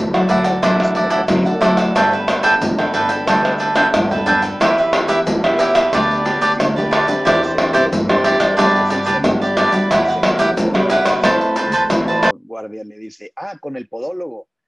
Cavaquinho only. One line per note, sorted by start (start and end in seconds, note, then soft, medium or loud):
0.14 0.28 A4 soft
0.14 0.29 D5 soft
0.14 0.29 F#5 soft
0.29 0.45 E4 medium
0.29 0.44 A4 medium
0.29 0.44 D5 medium
0.29 0.43 F#5 medium
0.44 0.61 A4 soft
0.44 0.61 D5 soft
0.44 0.60 F#5 soft
0.62 0.94 E4 medium
0.62 0.94 A4 medium
0.62 0.95 D5 medium
0.62 0.95 F#5 medium
0.95 1.09 E4 soft
0.95 1.09 A4 medium
0.95 1.10 D5 medium
0.95 1.10 F#5 medium
1.10 1.20 E4 medium
1.10 1.20 A4 medium
1.10 1.21 D5 medium
1.10 1.21 F#5 medium
1.45 1.60 A4 soft
1.45 1.61 D5 soft
1.45 1.61 F#5 soft
1.61 1.77 E4 medium
1.61 1.77 A4 medium
1.61 1.77 D5 medium
1.61 1.76 F#5 medium
1.77 1.94 A4 soft
1.77 1.94 D5 soft
1.77 1.93 F#5 medium
1.95 2.11 D4 medium
1.95 2.11 A4 medium
1.95 2.11 B4 medium
1.95 2.10 G5 medium
2.12 2.42 A4 soft
2.12 2.43 B4 soft
2.12 2.43 G5 soft
2.43 2.53 D4 medium
2.43 2.53 A4 medium
2.43 2.53 B4 medium
2.43 2.53 G5 medium
2.78 2.93 A4 soft
2.78 2.93 B4 soft
2.78 2.94 G5 soft
2.94 3.09 D4 medium
2.94 3.10 A4 medium
2.94 3.09 B4 medium
2.94 3.08 G5 medium
3.09 3.27 A4 soft
3.09 3.26 B4 soft
3.09 3.26 G5 soft
3.28 3.58 D4 medium
3.28 3.59 A4 medium
3.28 3.59 B4 medium
3.28 3.59 G5 medium
3.59 3.74 D4 soft
3.59 3.75 A4 soft
3.59 3.75 B4 medium
3.59 3.75 G5 medium
3.75 3.85 D4 medium
3.75 3.86 A4 medium
3.75 3.86 B4 medium
3.75 3.86 G5 medium
4.11 4.25 A4 soft
4.11 4.26 B4 soft
4.11 4.26 G5 soft
4.26 4.42 D4 medium
4.26 4.42 A4 medium
4.26 4.42 B4 medium
4.26 4.41 G5 medium
4.42 4.59 A4 soft
4.42 4.59 B4 soft
4.42 4.58 G5 soft
4.61 4.76 E4 medium
4.61 4.76 G4 medium
4.61 4.77 B4 medium
4.61 4.77 E5 medium
4.79 5.07 G4 soft
4.79 5.08 B4 soft
4.79 5.08 E5 soft
5.08 5.18 E4 medium
5.08 5.18 G4 medium
5.08 5.19 B4 medium
5.08 5.19 E5 medium
5.44 5.59 G4 soft
5.44 5.59 B4 soft
5.44 5.59 E5 soft
5.59 5.75 E4 medium
5.59 5.75 G4 medium
5.59 5.75 B4 medium
5.59 5.74 E5 medium
5.75 5.92 G4 soft
5.75 5.92 B4 soft
5.75 5.91 E5 soft
5.94 6.24 D4 medium
5.94 6.25 G4 medium
5.94 6.25 B4 medium
5.94 6.26 D5 medium
6.25 6.40 D4 medium
6.25 6.40 G4 soft
6.25 6.41 B4 soft
6.25 6.41 D5 medium
6.41 6.51 D4 medium
6.41 6.51 G4 medium
6.41 6.51 B4 medium
6.41 6.52 D5 medium
6.76 6.91 G4 soft
6.76 6.91 B4 soft
6.76 6.91 D5 medium
6.91 7.07 D4 medium
6.91 7.08 G4 medium
6.91 7.07 B4 medium
6.91 7.06 D5 medium
7.07 7.25 G4 soft
7.07 7.24 B4 soft
7.07 7.24 D5 soft
7.25 7.41 E4 medium
7.25 7.41 G4 medium
7.25 7.41 C5 medium
7.25 7.42 D5 medium
7.43 7.72 G4 soft
7.43 7.73 C5 soft
7.43 7.73 D5 soft
7.73 7.83 E4 medium
7.73 7.84 G4 medium
7.73 7.84 C5 medium
7.73 7.84 D5 medium
8.09 8.23 G4 soft
8.09 8.24 C5 soft
8.09 8.24 D5 soft
8.24 8.40 E4 medium
8.24 8.40 G4 medium
8.24 8.39 C5 medium
8.24 8.38 D5 medium
8.39 8.56 G4 soft
8.39 8.57 C5 soft
8.39 8.56 D5 soft
8.57 8.87 D4 medium
8.57 8.89 G4 medium
8.57 8.89 B4 medium
8.57 8.90 D5 medium
8.89 9.04 D4 soft
8.89 9.05 G4 soft
8.89 9.05 B4 medium
8.89 9.05 D5 medium
9.06 9.16 D4 medium
9.06 9.16 G4 medium
9.06 9.16 B4 medium
9.06 9.17 D5 medium
9.41 9.56 G4 soft
9.41 9.57 B4 soft
9.41 9.57 D5 medium
9.57 9.73 D4 medium
9.57 9.73 G4 medium
9.57 9.72 B4 medium
9.57 9.71 D5 medium
9.73 9.90 G4 soft
9.73 9.89 B4 soft
9.73 9.89 D5 soft
9.92 10.07 E4 medium
9.92 10.07 G4 medium
9.92 10.07 B4 medium
9.92 10.07 F#5 medium
10.08 10.38 G4 soft
10.08 10.38 B4 soft
10.08 10.38 F#5 soft
10.39 10.49 E4 medium
10.39 10.49 G4 medium
10.39 10.49 B4 medium
10.39 10.49 F#5 medium
10.74 10.89 G4 soft
10.74 10.90 B4 soft
10.74 10.89 F#5 soft
10.90 11.06 E4 medium
10.90 11.06 G4 medium
10.90 11.06 B4 medium
10.90 11.04 F#5 medium
11.05 11.23 G4 soft
11.05 11.22 B4 soft
11.05 11.22 F#5 soft
11.24 11.55 A4 medium
11.24 11.56 B4 medium
11.24 11.56 C5 medium
11.24 11.57 A5 medium
11.56 11.72 A4 soft
11.56 11.72 B4 medium
11.56 11.72 C5 soft
11.56 11.72 A5 medium
11.73 11.82 A4 medium
11.73 11.83 B4 medium
11.73 11.82 C5 medium
11.73 11.83 A5 medium
12.08 12.23 B4 soft
12.08 12.22 C5 soft
12.08 12.23 A5 medium
12.23 12.31 A4 medium
12.23 12.31 B4 medium
12.23 12.31 C5 medium
12.23 12.31 A5 medium